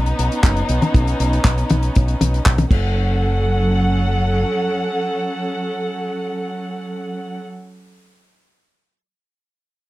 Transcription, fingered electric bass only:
0.00 0.12 B1 medium
0.19 0.28 B1 medium
0.43 0.62 F#1 medium
0.69 0.78 B1 medium
0.94 1.12 B1 medium
1.20 1.38 B1 medium
1.45 1.63 B1 medium
1.70 1.88 B1 medium
1.96 2.14 B1 medium
2.21 2.39 B1 medium
2.46 2.64 B1 medium
2.71 4.43 F#1 medium

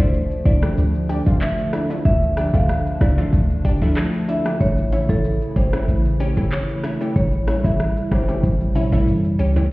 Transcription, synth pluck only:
0.00 0.11 F3 medium
0.00 0.11 A3 medium
0.00 0.11 D4 medium
0.00 0.11 E4 medium
0.45 0.52 D4 medium
0.45 0.52 E4 medium
0.62 0.74 F3 medium
0.62 0.74 A3 medium
0.62 0.75 D4 medium
0.62 0.75 G4 medium
1.09 1.16 D4 medium
1.09 1.16 G4 loud
1.26 1.38 F3 medium
1.26 1.38 A3 medium
1.26 1.38 D4 medium
1.26 1.38 F4 medium
1.73 1.80 D4 medium
1.73 1.80 E4 medium
1.90 2.02 F3 medium
1.90 2.02 A3 medium
1.90 2.02 D4 medium
1.90 2.02 E4 medium
2.37 2.44 D4 medium
2.37 2.44 G4 medium
2.54 2.66 F3 medium
2.54 2.66 A3 medium
2.54 2.66 D4 medium
2.54 2.66 G4 medium
3.01 3.08 D4 medium
3.01 3.08 E4 medium
3.18 3.30 F3 medium
3.18 3.30 A3 medium
3.18 3.30 D4 medium
3.18 3.30 F4 medium
3.65 3.71 D4 loud
3.65 3.72 G4 loud
3.82 3.94 F3 medium
3.82 3.94 A3 medium
3.82 3.94 D4 medium
3.82 3.94 E4 loud
4.28 4.35 D4 medium
4.28 4.35 E4 medium
4.45 4.57 F3 medium
4.45 4.58 A3 medium
4.45 4.58 D4 medium
4.45 4.58 G4 medium
4.92 4.99 C#4 medium
4.92 4.99 E4 medium
5.09 5.21 E3 medium
5.09 5.21 A3 medium
5.09 5.21 C#4 medium
5.09 5.21 E4 medium
5.56 5.63 C#4 medium
5.56 5.63 G4 medium
5.73 5.85 E3 medium
5.73 5.85 A3 medium
5.73 5.85 C#4 medium
5.73 5.85 E4 medium
6.20 6.27 C#4 medium
6.20 6.27 G4 loud
6.37 6.49 E3 medium
6.37 6.49 A3 medium
6.37 6.49 C#4 medium
6.37 6.49 G4 medium
6.84 6.91 C#4 medium
6.84 6.91 E4 medium
7.01 7.13 E3 medium
7.01 7.13 A3 medium
7.01 7.13 C#4 medium
7.01 7.13 G4 medium
7.48 7.54 C#4 medium
7.48 7.55 E4 medium
7.65 7.77 E3 medium
7.65 7.77 A3 medium
7.65 7.77 C#4 medium
7.65 7.77 E4 medium
8.12 8.18 C#4 medium
8.12 8.18 G4 medium
8.28 8.40 E3 medium
8.28 8.40 A3 medium
8.28 8.41 C#4 medium
8.28 8.41 G4 medium
8.75 8.82 C#4 loud
8.75 8.82 E4 loud
8.92 9.04 E3 medium
8.92 9.04 A3 medium
8.92 9.04 C#4 medium
8.92 9.04 E4 loud
9.39 9.46 C#4 medium
9.39 9.46 G4 medium
9.56 9.68 E3 medium
9.56 9.68 A3 medium
9.56 9.68 C#4 medium
9.56 9.68 G4 medium

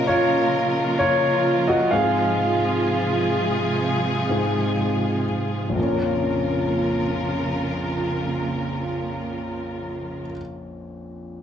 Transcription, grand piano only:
0.00 1.94 A#2 soft
0.00 1.93 F3 soft
0.00 1.94 C#4 medium
0.00 1.94 A#4 medium
0.00 1.68 D#5 medium
0.07 0.96 F4 medium
0.07 0.95 C#5 medium
0.99 1.65 F4 medium
0.99 1.64 C#5 medium
1.68 1.91 F#4 medium
1.68 1.90 D#5 medium
1.91 2.54 G#2 soft
1.91 2.54 G#3 soft
1.91 2.55 C4 soft
1.91 5.24 G#4 medium
1.91 5.23 F5 medium
4.29 4.74 G#2 soft
4.29 4.75 G#3 soft
4.29 4.75 C4 soft
5.69 10.22 A#1 soft
5.69 10.25 F2 soft
5.76 10.29 F3 soft
5.76 10.32 A#3 soft
5.83 10.36 C#4 soft
5.83 10.39 A#4 soft

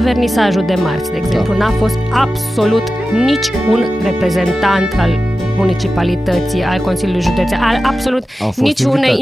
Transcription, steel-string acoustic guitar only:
0.00 0.32 D3 medium
0.00 0.32 A3 medium
0.00 0.31 D4 medium
0.00 0.31 F#4 medium
0.00 0.29 A4 medium
0.31 0.76 D4 medium
0.31 0.76 F#4 medium
0.31 0.76 A4 medium
0.76 1.23 D3 medium
0.76 1.23 A3 medium
0.76 1.24 D4 medium
0.76 1.23 F#4 medium
0.76 1.22 A4 medium
1.23 1.67 D4 soft
1.23 1.68 F#4 medium
1.23 1.69 A4 medium
1.69 2.16 A3 medium
1.69 2.15 D4 medium
1.69 2.15 F#4 medium
1.69 2.13 A4 medium
2.14 2.60 D4 medium
2.14 2.60 F#4 medium
2.14 2.61 A4 medium
2.60 3.08 D3 medium
2.60 3.08 A3 medium
2.60 3.07 D4 medium
2.60 3.07 F#4 medium
2.60 3.05 A4 medium
3.06 3.53 D4 soft
3.06 3.53 F#4 medium
3.06 3.54 A4 medium
3.53 4.00 D3 medium
3.53 4.01 A3 medium
3.53 4.01 D4 medium
3.53 4.00 F#4 medium
3.53 3.99 A4 medium
4.00 4.45 D4 medium
4.00 4.46 F#4 medium
4.00 4.46 A4 medium
4.46 4.93 D3 medium
4.46 4.93 A3 medium
4.46 4.92 D4 medium
4.46 4.92 F#4 medium
4.46 4.91 A4 medium
4.92 5.38 D4 soft
4.92 5.39 F#4 medium
4.92 5.39 A4 medium
5.38 5.85 A3 medium
5.38 5.85 D4 medium
5.38 5.85 F#4 medium
5.38 5.83 A4 medium
5.85 6.32 D4 soft
5.85 6.32 F#4 medium
5.85 6.31 A4 medium
6.32 6.78 D3 medium
6.32 6.78 A3 medium
6.32 6.79 D4 medium
6.32 6.78 F#4 medium
6.32 6.77 A4 medium
6.78 7.24 D4 medium
6.78 7.25 F#4 medium
6.78 7.25 A4 medium
7.24 7.70 G2 medium
7.24 7.71 D3 medium
7.24 7.71 G3 medium
7.24 7.71 A#3 medium
7.24 7.71 D4 medium
7.24 7.70 A#4 medium
7.71 8.08 G3 soft
7.71 8.08 A#3 soft
7.71 8.08 D4 soft
7.71 8.08 A#4 medium

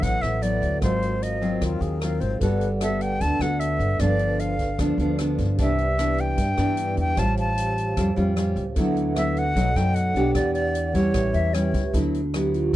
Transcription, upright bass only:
0.02 0.21 A1 medium
0.23 0.60 A1 medium
0.62 0.80 D2 medium
0.81 1.57 G#1 medium
1.61 1.80 D#2 medium
1.81 2.18 D#2 medium
2.21 2.40 G#1 medium
2.41 3.16 G1 medium
3.21 3.39 D2 medium
3.39 3.77 D2 medium
3.79 3.98 G1 medium
3.99 4.75 G1 medium
4.79 4.97 D2 medium
4.98 5.35 D2 medium
5.39 5.57 G1 medium
5.59 6.34 C2 medium
6.38 6.56 G2 medium
6.58 6.95 G2 medium
6.97 7.16 E2 medium
7.17 7.93 A1 medium
7.97 8.15 F2 medium
8.17 8.54 F2 medium
8.56 8.75 C#2 medium
8.76 9.51 D2 medium
9.56 9.74 B1 medium
9.75 10.12 F#2 medium
10.14 10.33 B1 medium
10.35 11.10 E2 medium
11.14 11.32 A1 medium
11.34 11.71 E2 medium
11.74 11.92 C#2 medium
11.94 12.69 D2 medium

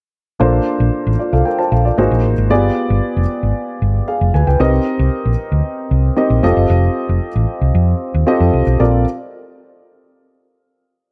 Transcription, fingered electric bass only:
0.41 0.59 A#1 medium
0.80 0.89 A#1 medium
1.07 1.15 A1 medium
1.33 1.42 C2 medium
1.72 1.90 A#1 medium
1.98 2.07 G#1 medium
2.11 2.25 A#1 medium
2.25 2.34 A1 medium
2.38 2.51 G#1 medium
2.51 2.69 G1 loud
2.90 2.99 G1 medium
3.17 3.25 F1 medium
3.43 3.52 G#1 medium
3.82 4.00 G1 medium
4.21 4.30 F1 medium
4.34 4.43 D2 medium
4.47 4.56 C#2 medium
4.60 4.78 C2 medium
4.99 5.08 C2 medium
5.25 5.34 A#1 medium
5.52 5.61 D2 medium
5.91 6.09 C2 medium
6.30 6.39 A#1 medium
6.43 6.52 F1 medium
6.57 6.66 F#1 medium
6.70 6.88 F1 loud
7.09 7.18 F1 medium
7.35 7.44 A1 medium
7.61 7.70 C2 medium
7.75 7.93 F2 medium
8.14 8.23 D#2 medium
8.40 8.49 F2 medium
8.53 8.63 C2 medium
8.67 8.76 B1 medium
8.80 9.04 A#1 medium

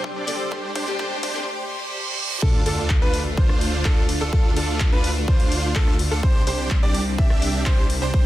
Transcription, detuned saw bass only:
0.00 0.14 C2 loud
0.16 0.49 C2 medium
0.52 0.73 C2 medium
0.76 0.97 C2 loud
0.99 1.21 C2 medium
1.23 1.45 C2 loud
2.42 2.64 D2 loud
2.66 2.99 D2 loud
3.02 3.35 D2 loud
3.38 3.83 D2 medium
3.85 4.18 D2 loud
4.21 4.30 D2 loud
4.33 4.54 D2 loud
4.57 4.90 D2 loud
4.92 5.26 D2 loud
5.28 5.73 D2 medium
5.76 6.09 D2 loud
6.11 6.21 D2 loud
6.23 6.45 C2 loud
6.47 6.80 C2 loud
6.83 7.16 C2 loud
7.18 7.64 C2 loud
7.66 7.99 C2 loud
8.02 8.11 C2 loud
8.14 8.26 C2 loud

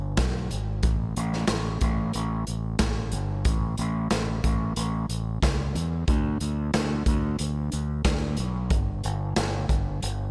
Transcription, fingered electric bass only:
0.00 0.16 G1 medium
0.18 0.49 B1 medium
0.52 0.82 G#1 medium
0.84 1.14 A1 medium
1.17 1.48 A1 loud
1.48 1.80 A1 medium
1.82 2.13 A1 loud
2.15 2.46 A1 medium
2.48 2.79 A1 medium
2.80 3.11 A1 medium
3.13 3.44 G1 loud
3.45 3.76 A1 loud
3.79 4.10 A1 loud
4.11 4.42 A1 medium
4.45 4.75 A1 medium
4.77 5.08 A1 medium
5.09 5.40 A1 medium
5.43 5.74 C#2 medium
5.75 6.06 E2 medium
6.08 6.39 D2 loud
6.41 6.72 D2 medium
6.74 7.05 D2 medium
7.06 7.37 D2 medium
7.40 7.71 D2 medium
7.73 8.04 D2 medium
8.05 8.36 D2 medium
8.39 8.69 B1 medium
8.71 9.02 G1 medium
9.05 9.35 G1 loud
9.37 9.68 G1 loud
9.70 10.00 G1 medium
10.03 10.30 G1 medium

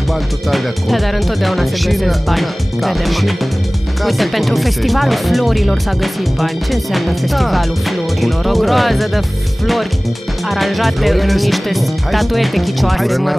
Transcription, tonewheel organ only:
0.00 7.36 A#4 medium
0.07 11.03 G3 medium
0.07 3.70 F4 medium
0.07 3.70 A4 medium
0.07 3.70 C5 medium
3.74 7.37 C3 medium
3.74 7.37 D4 medium
3.74 7.37 D#4 medium
3.74 5.55 F4 medium
5.58 7.39 G4 medium
7.40 11.03 F4 medium
7.40 11.03 A4 medium
7.40 12.95 A#4 medium
7.40 11.03 C5 medium
11.07 12.95 C3 medium
11.07 12.95 G3 medium
11.07 12.95 D4 medium
11.07 12.95 D#4 medium
11.07 12.95 F4 medium

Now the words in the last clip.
bani, total de acord. Da, dar întotdeauna se Și găsesc în- bani, în- da, crede-mă. și ca să Uite, pentru economisești festivalul bani, florilor s-a găsit bani. Ce înseamnă festivalul Da, florilor? cultură. O groază de flori aranjate Florile în sunt- niște nu, hai să- statuete chicioase, Cultură mă rog.